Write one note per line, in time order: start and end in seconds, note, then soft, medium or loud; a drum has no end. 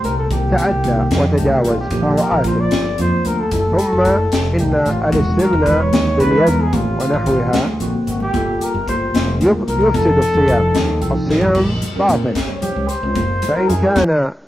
0.00 0.15 A#2 medium
0.00 0.16 G3 medium
0.00 0.16 A3 medium
0.00 0.16 G4 medium
0.00 closed hi-hat medium
0.04 0.28 C2 medium
0.04 0.17 A#4 medium
0.18 0.30 A4 medium
0.30 0.54 C2 medium
0.30 0.69 D#3 medium
0.30 0.69 A#3 medium
0.30 0.69 C4 medium
0.30 0.70 G4 medium
0.30 1.34 G4 medium
0.30 kick medium
0.30 closed hi-hat medium
0.58 closed hi-hat medium
0.71 1.06 C2 medium
0.83 1.11 D#3 medium
0.83 1.11 A#3 medium
0.83 1.11 C4 medium
0.83 1.11 D#4 medium
0.83 kick medium
0.83 closed hi-hat medium
1.11 1.34 F2 medium
1.11 snare loud
1.11 closed hi-hat medium
1.37 1.50 C2 medium
1.37 1.76 D#3 medium
1.37 1.76 A3 medium
1.37 1.76 D4 medium
1.37 1.77 G4 loud
1.37 closed hi-hat soft
1.51 muted fingered electric bass stroke soft
1.64 1.88 B1 medium
1.64 1.78 F4 medium
1.64 closed hi-hat medium
1.80 2.22 G4 medium
1.91 2.15 A#1 medium
1.91 2.29 F3 medium
1.91 2.30 A#3 medium
1.91 2.30 D4 medium
1.91 2.30 G4 medium
1.91 kick loud
1.91 closed hi-hat medium
2.17 2.46 A#4 medium
2.17 closed hi-hat medium
2.32 2.67 A#1 medium
2.43 2.83 F3 medium
2.43 2.83 A#3 medium
2.43 2.83 D4 medium
2.43 2.83 F4 medium
2.43 kick medium
2.43 closed hi-hat medium
2.47 2.62 C5 medium
2.60 3.00 D5 medium
2.71 2.95 G1 medium
2.71 snare loud
2.71 closed hi-hat medium
2.98 3.11 F2 medium
2.98 3.37 F3 medium
2.98 3.37 A#3 medium
2.98 3.37 D4 medium
2.98 3.37 F4 medium
2.98 3.28 C5 medium
2.98 closed hi-hat medium
3.12 muted fingered electric bass stroke soft
3.25 3.49 D2 medium
3.25 3.41 A#4 medium
3.25 closed hi-hat medium
3.40 3.52 A4 medium
3.51 3.75 F#1 medium
3.51 3.90 F#3 medium
3.51 3.91 A3 medium
3.51 3.91 E4 medium
3.51 4.55 A4 medium
3.51 3.91 A4 medium
3.51 kick medium
3.51 closed hi-hat medium
3.79 closed hi-hat medium
3.93 4.28 F#1 medium
4.05 4.32 F#3 medium
4.05 4.32 A3 medium
4.05 4.33 E4 medium
4.05 4.33 F#4 medium
4.05 kick medium
4.05 closed hi-hat medium
4.32 4.56 F1 medium
4.32 snare loud
4.32 closed hi-hat medium
4.59 4.71 C2 medium
4.59 4.97 D#3 medium
4.59 4.97 A3 medium
4.59 4.98 D4 medium
4.59 4.98 G4 loud
4.59 closed hi-hat medium
4.73 muted fingered electric bass stroke soft
4.86 5.10 A1 medium
4.86 5.02 F4 medium
4.86 closed hi-hat soft
5.01 5.43 F#4 medium
5.11 5.36 E1 medium
5.11 5.50 E3 medium
5.11 5.51 G#3 medium
5.11 5.51 D#4 medium
5.11 5.51 F#4 medium
5.11 kick loud
5.11 closed hi-hat medium
5.11 high conga medium
5.39 5.69 A#4 medium
5.39 closed hi-hat medium
5.53 5.88 E1 medium
5.53 low conga medium
5.66 6.04 E3 medium
5.66 6.04 G#3 medium
5.66 6.05 D#4 medium
5.66 6.05 F#4 medium
5.66 5.82 B4 medium
5.66 kick medium
5.66 closed hi-hat medium
5.66 low conga soft
5.80 6.21 C#5 medium
5.93 6.17 D#2 medium
5.93 snare loud
5.93 closed hi-hat medium
5.93 high conga medium
6.06 low conga medium
6.19 6.32 B1 medium
6.19 6.58 E3 medium
6.19 6.58 G#3 medium
6.19 6.58 D#4 medium
6.19 6.59 F#4 medium
6.19 6.49 B4 medium
6.19 closed hi-hat medium
6.19 low conga soft
6.34 muted fingered electric bass stroke soft
6.47 6.70 E2 medium
6.47 6.62 A#4 medium
6.47 closed hi-hat medium
6.60 6.75 G#4 medium
6.60 low conga medium
6.73 6.97 A1 medium
6.73 7.11 D#3 medium
6.73 7.12 A3 medium
6.73 7.12 C4 medium
6.73 7.81 F4 medium
6.73 7.12 G4 medium
6.73 kick medium
6.73 closed hi-hat medium
6.73 high conga medium
7.00 closed hi-hat medium
7.14 7.49 A1 medium
7.14 low conga medium
7.26 7.53 D#3 medium
7.26 7.54 A3 medium
7.26 7.54 C4 medium
7.26 7.54 G4 medium
7.26 kick medium
7.26 closed hi-hat medium
7.26 low conga soft
7.53 7.77 D2 medium
7.53 snare loud
7.53 closed hi-hat medium
7.53 high conga medium
7.67 low conga medium
7.80 7.92 A#1 medium
7.80 8.19 D3 medium
7.80 8.19 A#3 medium
7.80 8.19 C4 medium
7.80 8.19 F#4 medium
7.80 closed hi-hat medium
7.80 low conga soft
7.94 muted fingered electric bass stroke soft
8.07 8.31 G#1 medium
8.07 8.20 F#4 medium
8.07 closed hi-hat soft
8.20 8.64 G4 medium
8.20 low conga medium
8.34 8.57 G1 medium
8.34 8.72 G3 medium
8.34 8.72 A#3 medium
8.34 8.73 F4 medium
8.34 8.73 A4 medium
8.34 kick medium
8.34 closed hi-hat medium
8.34 high conga medium
8.61 8.88 A#4 medium
8.61 closed hi-hat medium
8.74 9.10 G1 medium
8.74 low conga medium
8.88 9.26 G3 medium
8.88 9.26 A#3 medium
8.88 9.26 F4 medium
8.88 9.27 G4 medium
8.88 9.38 C5 medium
8.88 kick medium
8.88 closed hi-hat medium
8.88 low conga soft
9.14 9.38 F1 medium
9.14 snare loud
9.14 closed hi-hat medium
9.14 high conga medium
9.27 low conga medium
9.40 9.53 D2 loud
9.40 9.79 G3 medium
9.40 9.79 A#3 medium
9.40 9.79 F4 medium
9.40 9.80 A#4 medium
9.40 closed hi-hat medium
9.40 low conga soft
9.54 muted fingered electric bass stroke soft
9.68 9.91 C2 medium
9.68 9.96 A#4 medium
9.68 closed hi-hat soft
9.81 low conga medium
9.94 10.18 F1 medium
9.94 10.32 F3 medium
9.94 10.33 C4 medium
9.94 10.33 D#4 medium
9.94 11.02 A4 loud
9.94 10.33 A4 medium
9.94 kick medium
9.94 closed hi-hat medium
9.94 high conga medium
10.21 closed hi-hat medium
10.21 low conga soft
10.34 10.70 F1 medium
10.34 low conga medium
10.47 10.86 F3 medium
10.47 10.86 C4 medium
10.47 10.87 D#4 medium
10.47 10.87 A4 medium
10.47 kick medium
10.47 closed hi-hat medium
10.74 10.98 D#2 medium
10.74 snare loud
10.74 closed hi-hat medium
10.74 high conga medium
10.88 low conga medium
11.01 11.13 C2 loud
11.01 11.39 F3 medium
11.01 11.40 C4 medium
11.01 11.40 D#4 medium
11.01 11.40 A4 loud
11.01 closed hi-hat medium
11.15 muted fingered electric bass stroke soft
11.15 low conga soft
11.29 11.52 A1 medium
11.29 snare soft
11.41 floor tom medium
11.41 low conga medium
11.55 11.79 A#1 medium
11.55 kick medium
11.55 crash medium
11.55 high conga medium
11.55 low conga soft
11.82 closed hi-hat medium
11.82 low conga medium
11.94 12.33 G3 medium
11.94 12.33 C4 medium
11.94 12.33 C#4 medium
11.94 12.34 A#4 medium
11.94 muted fingered electric bass stroke soft
12.09 12.20 A#2 medium
12.09 closed hi-hat medium
12.35 12.47 G1 medium
12.35 kick medium
12.35 snare medium
12.35 closed hi-hat medium
12.35 high conga medium
12.47 12.86 G3 medium
12.47 12.87 C#4 medium
12.47 12.87 C5 medium
12.47 12.87 C#5 medium
12.62 12.90 G4 medium
12.62 muted fingered electric bass stroke soft
12.62 closed hi-hat medium
12.62 low conga medium
12.76 12.88 C#2 medium
12.88 13.57 C5 medium
12.88 closed hi-hat medium
13.03 13.14 C#2 medium
13.03 13.16 G3 medium
13.03 13.16 C4 medium
13.03 13.16 C#4 medium
13.03 13.17 F4 medium
13.03 low conga soft
13.15 13.39 F#1 medium
13.15 kick loud
13.15 closed hi-hat medium
13.15 high conga medium
13.15 low conga soft
13.42 closed hi-hat medium
13.42 low conga medium
13.55 13.94 F#3 medium
13.55 13.94 C4 medium
13.55 13.94 E4 medium
13.55 13.70 A#4 medium
13.55 13.95 A#4 medium
13.55 muted fingered electric bass stroke soft
13.68 13.81 F#2 medium
13.68 13.95 G#4 medium
13.68 closed hi-hat medium
13.95 14.04 E1 medium
13.95 14.04 F#4 medium
13.95 kick medium
13.95 snare loud
13.95 closed hi-hat medium
13.95 high conga medium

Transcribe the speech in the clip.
تعدى وتجاوز فهو آثم. ثم إن الاستمناء باليد ونحوها يفسد الصيام. الصيام باطل. فإن كان